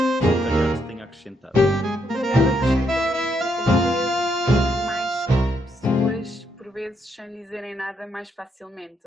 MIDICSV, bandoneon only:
0, 0, Header, 1, 2, 480
1, 0, Start_track
1, 0, Key_signature, -4, "minor"
1, 0, Tempo, 531915
1, 1394, Time_signature, 4, 2, 24, 8
1, 3789, Tempo, 539084
1, 7476, End_track
2, 0, Start_track
2, 0, Title_t, "Bandoneon"
2, 0, Program_c, 0, 23
2, 0, Note_on_c, 0, 72, 99
2, 169, Note_off_c, 0, 72, 0
2, 207, Note_on_c, 0, 70, 71
2, 650, Note_off_c, 0, 70, 0
2, 1417, Note_on_c, 0, 67, 97
2, 1629, Note_off_c, 0, 67, 0
2, 1652, Note_on_c, 0, 68, 74
2, 1756, Note_off_c, 0, 68, 0
2, 1891, Note_on_c, 0, 70, 73
2, 1936, Note_on_c, 0, 72, 69
2, 1945, Note_off_c, 0, 70, 0
2, 1997, Note_off_c, 0, 72, 0
2, 2011, Note_on_c, 0, 70, 98
2, 2363, Note_on_c, 0, 72, 95
2, 2367, Note_off_c, 0, 70, 0
2, 2467, Note_off_c, 0, 72, 0
2, 2603, Note_on_c, 0, 76, 103
2, 2816, Note_off_c, 0, 76, 0
2, 2829, Note_on_c, 0, 76, 97
2, 3074, Note_on_c, 0, 77, 103
2, 3075, Note_off_c, 0, 76, 0
2, 4726, Note_off_c, 0, 77, 0
2, 7476, End_track
0, 0, End_of_file